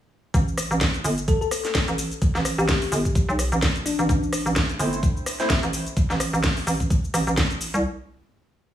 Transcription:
0.34 A1, kick, closed hi-hat, cabasa
0.48 cabasa
0.58 cross-stick, open hi-hat, cabasa
0.71 A1, cabasa
0.81 kick, snare, closed hi-hat, cabasa
0.94 closed hi-hat, cabasa
1.04 G1, open hi-hat, cabasa
1.18 closed hi-hat, cabasa
1.28 A4, kick, closed hi-hat, cabasa
1.41 A4, cabasa
1.51 cross-stick, open hi-hat, cabasa
1.65 snare, closed hi-hat, cabasa
1.75 kick, snare, closed hi-hat, cabasa
1.88 A1, closed hi-hat, cabasa
1.98 open hi-hat, cabasa
2.11 closed hi-hat, cabasa
2.22 kick, closed hi-hat, cabasa
2.35 A1, snare, cabasa
2.45 cross-stick, open hi-hat, cabasa
2.58 A1 G4, cabasa
2.69 kick, snare, closed hi-hat, cabasa
2.82 open hi-hat, cabasa
2.92 G1, open hi-hat, cabasa
3.05 kick, closed hi-hat, cabasa
3.15 kick, closed hi-hat, cabasa
3.29 B1, cabasa
3.39 cross-stick, open hi-hat, cabasa
3.52 A1, closed hi-hat, cabasa
3.62 kick, snare, closed hi-hat, cabasa
3.76 closed hi-hat, cabasa
3.86 D4, open hi-hat, cabasa
3.99 A1, closed hi-hat, cabasa
4.09 A1, kick, closed hi-hat, cabasa
4.23 cabasa
4.33 cross-stick, open hi-hat, cabasa
4.46 A1, cabasa
4.56 kick, snare, closed hi-hat, cabasa
4.69 closed hi-hat, cabasa
4.79 G1 A3 C4 E4 C5, open hi-hat, cabasa
4.93 closed hi-hat, cabasa
5.03 kick, closed hi-hat, cabasa
5.17 cabasa
5.26 cross-stick, open hi-hat, cabasa
5.40 A3 C4 E4 C5, snare, cabasa
5.50 kick, snare, closed hi-hat, cabasa
5.63 A1, closed hi-hat, cabasa
5.73 open hi-hat, cabasa
5.87 closed hi-hat, cabasa
5.97 kick, closed hi-hat, cabasa
6.10 A1, snare, cabasa
6.20 cross-stick, open hi-hat, cabasa
6.33 A1, cabasa
6.44 kick, snare, closed hi-hat, cabasa
6.57 open hi-hat, cabasa
6.67 A1, open hi-hat, cabasa
6.80 kick, closed hi-hat, cabasa
6.90 kick, closed hi-hat, cabasa
7.04 cabasa
7.14 A1, cross-stick, open hi-hat, cabasa
7.27 A1, closed hi-hat, cabasa
7.37 kick, snare, closed hi-hat, cabasa
7.51 closed hi-hat, cabasa
7.61 open hi-hat, cabasa
7.74 C2, closed hi-hat, cabasa

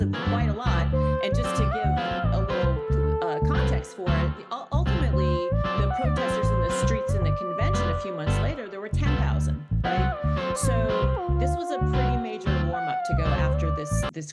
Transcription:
0.01 G2
0.13 F3 B3 D4 A4
0.27 G2
0.40 D2
0.66 C2 F3 B3 D4 A4
0.79 C#2
0.92 D2 C5
1.32 A1 D5
1.44 F#3 C4 F4 A4, muted fingered electric bass stroke
1.58 C2
1.71 F#5
1.84 D2
1.97 F#3 C4 F4 A4 F5
2.11 muted fingered electric bass stroke
2.24 A1 D5
2.49 F#3 C4 F4 B4 C5, muted fingered electric bass stroke
2.63 C2 C5
2.76 A4
2.90 C#2
3.03 D2
3.42 D2
3.54 C2 F#3 C4 F4 B4
4.07 D2 F#3 C4 F4 A4
4.74 C2
4.86 C2 F#3 C4 F4 A4
5.00 C#2
5.13 D2 C5
5.52 A1 D5
5.64 F#3 C4 F4 A4, muted fingered electric bass stroke
5.78 C2
5.91 F#5
6.04 D2 D5
6.16 F#3 C4 F4 A4 C5
6.30 muted fingered electric bass stroke
6.43 A1
6.69 F#3 C4 F4 B4, muted fingered electric bass stroke
6.83 C2
7.09 F#1 D5
7.21 G1
7.61 G1
7.74 F1 G3 B3 F4 B4
8.26 G1 G3 B3 F4 A4
8.93 F1
9.06 C2 G3 B3 F4 A4
9.19 C#2
9.32 D2
9.71 A1
9.84 F#3 C4 F4 A4 F#5
9.97 C2
10.11 D5
10.24 D2
10.36 F#3 C4 F4 A4 C5
10.50 muted fingered electric bass stroke
10.56 D5
10.63 A1 C5
10.89 F#3 C4 F4 B4, muted fingered electric bass stroke
11.02 C2
11.16 F4
11.29 C#2
11.42 D2
11.67 F#4
11.81 D2
11.93 C2 F#3 C4 F4 B4
12.46 D2 F#3 C4 F4 A4
12.73 F#5
12.99 F5
13.12 C2
13.17 D5
13.25 C2 F#3 C4 F4 A4
13.35 C#2 C5
13.52 D2 D5
13.87 D5
13.91 A1
14.03 F#3 C4 F4 A4

